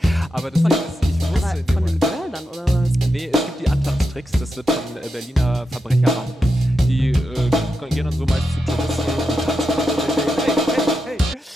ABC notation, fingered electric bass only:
X:1
M:4/4
L:1/16
Q:"Swing 16ths" 1/4=87
K:Bmix
V:1 name="Fingered electric bass" clef=bass
E,, z2 E, z2 E,,4 E,,2 z4 | B,,,3 z3 C,,2 z8 | B,,, z2 B,, z2 B,,,2 B,,, C,, z B,,, A,,, z D,,2 | E,,,16 |]